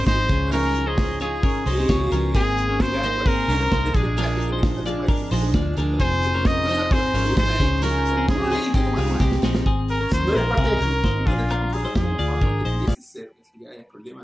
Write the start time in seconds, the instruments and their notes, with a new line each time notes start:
0.06 fingered electric bass G#1, steel-string acoustic guitar F3 C4 D#4 G#4, clean electric guitar D#4 C5, trumpet C5, kick, snare, hi-hat pedal, open hi-hat
0.28 fingered electric bass C#2, steel-string acoustic guitar F3 C#4 D#4 G#4, clean electric guitar C#4 G#4, kick, hi-hat pedal, open hi-hat
0.51 steel-string acoustic guitar C#3 F3 C#4 D#4 G#4, clean electric guitar C#4 A#4, trumpet A#4, hi-hat pedal, open hi-hat
0.74 hi-hat pedal, open hi-hat
0.86 clean electric guitar D#4 C5, trumpet G#4
0.98 kick, snare, hi-hat pedal, open hi-hat
1.20 steel-string acoustic guitar F3 C#4 D#4 G#4, clean electric guitar F4 C#5, trumpet G#4, hi-hat pedal, open hi-hat
1.43 clean electric guitar C#4 A#4, kick, hi-hat pedal, open hi-hat
1.65 fingered electric bass C2, steel-string acoustic guitar F3 C#4 D#4 G#4, clean electric guitar D#4 C5, hi-hat pedal, open hi-hat
1.77 steel-string acoustic guitar C#4 D#4 G#4
1.88 fingered electric bass C#2, steel-string acoustic guitar F3 C#4 D#4 G#4, clean electric guitar F4 C#5, kick, snare, hi-hat pedal, open hi-hat
2.12 fingered electric bass C#2, steel-string acoustic guitar F3 C#4 D#4 G#4, clean electric guitar C#4 A#4, hi-hat pedal, open hi-hat
2.34 fingered electric bass G#1, steel-string acoustic guitar G#3 A#3 D#4 G#4 C5, clean electric guitar C4 G#4, trumpet G#4, kick, hi-hat pedal, open hi-hat
2.57 hi-hat pedal, open hi-hat
2.69 clean electric guitar C#4 A#4
2.80 trumpet C5, kick, snare, hi-hat pedal, open hi-hat
3.03 steel-string acoustic guitar A#3 D#4 G#4 C5, clean electric guitar D#4 C5, hi-hat pedal, open hi-hat
3.26 clean electric guitar C4 G#4, trumpet A#4, kick, hi-hat pedal, open hi-hat
3.48 fingered electric bass C2, steel-string acoustic guitar A#3 D#4 G#4 C5, clean electric guitar C#4 A#4, hi-hat pedal, open hi-hat
3.60 steel-string acoustic guitar D#4 G#4 C5
3.71 fingered electric bass C2, steel-string acoustic guitar A#3 D#4 G#4 C5, clean electric guitar D#4 C5, kick, snare, hi-hat pedal, open hi-hat
3.94 fingered electric bass A#1, steel-string acoustic guitar F3 G#3 D4 G#4, clean electric guitar D4 G#4, trumpet G#4, kick, hi-hat pedal, open hi-hat
4.17 steel-string acoustic guitar A#2 F3 G#3 D4 G#4, clean electric guitar D4 A#4, hi-hat pedal, open hi-hat
4.40 hi-hat pedal, open hi-hat
4.52 clean electric guitar D#4 C5
4.63 kick, snare, hi-hat pedal, open hi-hat
4.85 steel-string acoustic guitar F3 G#3 D4 G#4, clean electric guitar F4 D5, hi-hat pedal, open hi-hat
5.08 clean electric guitar D4 A#4, kick, hi-hat pedal, open hi-hat
5.31 fingered electric bass A#1, steel-string acoustic guitar F3 G#3 D4 G#4, clean electric guitar D#4 C5, hi-hat pedal, open hi-hat
5.42 steel-string acoustic guitar G#3 D4 G#4
5.53 fingered electric bass D2, steel-string acoustic guitar F3 G#3 D4 G#4, clean electric guitar F4 D5, kick, snare, hi-hat pedal, open hi-hat
5.77 fingered electric bass D2, steel-string acoustic guitar F3 G#3 D4 G#4, clean electric guitar D4 A#4, hi-hat pedal, open hi-hat
6.00 fingered electric bass F1, steel-string acoustic guitar F3 C4 D#4 G#4, clean electric guitar C4 G#4, trumpet C5, kick, hi-hat pedal, open hi-hat
6.22 hi-hat pedal, open hi-hat
6.34 clean electric guitar C#4 A#4
6.45 trumpet D#5, kick, snare, hi-hat pedal, open hi-hat
6.68 steel-string acoustic guitar F3 C4 D#4 G#4, clean electric guitar D#4 C5, hi-hat pedal, open hi-hat
6.91 clean electric guitar C4 G#4, trumpet C5, kick, hi-hat pedal, open hi-hat
7.13 fingered electric bass G#1, steel-string acoustic guitar F3 C4 D#4 G#4, clean electric guitar C#4 A#4, hi-hat pedal, open hi-hat
7.25 steel-string acoustic guitar C4 D#4 G#4
7.36 fingered electric bass G#1, steel-string acoustic guitar F3 C4 D#4 G#4, clean electric guitar D#4 C5, trumpet C5, kick, snare, hi-hat pedal, open hi-hat
7.59 fingered electric bass C#2, steel-string acoustic guitar F3 C#4 D#4 G#4, clean electric guitar C#4 G#4, kick, hi-hat pedal, open hi-hat
7.82 steel-string acoustic guitar C#3 F3 C#4 D#4 G#4, clean electric guitar C#4 A#4, trumpet A#4, hi-hat pedal, open hi-hat
8.05 hi-hat pedal, open hi-hat
8.17 clean electric guitar C4 G#4
8.28 trumpet G#4, kick, snare, hi-hat pedal, open hi-hat
8.50 steel-string acoustic guitar F3 C#4 D#4 G#4, clean electric guitar C4 G#4, hi-hat pedal, open hi-hat
8.74 fingered electric bass G#1, steel-string acoustic guitar G#3 C4 D#4 G4, clean electric guitar C4 G4, trumpet G#4, kick, hi-hat pedal, open hi-hat
8.96 fingered electric bass C2, steel-string acoustic guitar G#3 C4 D#4 G4, clean electric guitar G#3 F4, hi-hat pedal, open hi-hat
9.08 steel-string acoustic guitar C4 D#4 G4
9.19 fingered electric bass C2, steel-string acoustic guitar G#3 C4 D#4 G4, clean electric guitar C4 G4, kick, snare
9.32 snare
9.42 fingered electric bass A#1, steel-string acoustic guitar G#3 C4 D#4 G4, clean electric guitar C4 G#4, snare
9.55 snare
9.66 fingered electric bass G#1, clean electric guitar C4 G#4, kick, closed hi-hat
9.88 trumpet A#4, open hi-hat
10.01 clean electric guitar C#4 A#4
10.12 fingered electric bass D#2, trumpet C5, kick, snare, closed hi-hat
10.35 fingered electric bass A#1, clean electric guitar D#4 C5, trumpet A#4, open hi-hat
10.57 fingered electric bass C2, clean electric guitar C4 G#4, kick, closed hi-hat
10.81 fingered electric bass C2, clean electric guitar C#4 A#4, open hi-hat
11.04 fingered electric bass G#1, clean electric guitar D#4 C5, kick, snare, closed hi-hat
11.27 fingered electric bass A#1, clean electric guitar D4 G#4, trumpet F4, kick, open hi-hat
11.50 clean electric guitar D4 A#4, closed hi-hat
11.73 trumpet G#4, open hi-hat
11.85 clean electric guitar D#4 C5
11.95 fingered electric bass F2, trumpet G#4, kick, snare, closed hi-hat
12.19 fingered electric bass D2, clean electric guitar F4 D5, open hi-hat
12.41 fingered electric bass G#1, clean electric guitar D4 A#4, kick, closed hi-hat
12.65 fingered electric bass A#1, clean electric guitar D#4 C5, open hi-hat
12.87 fingered electric bass A#1, clean electric guitar F4 D5, kick, snare, closed hi-hat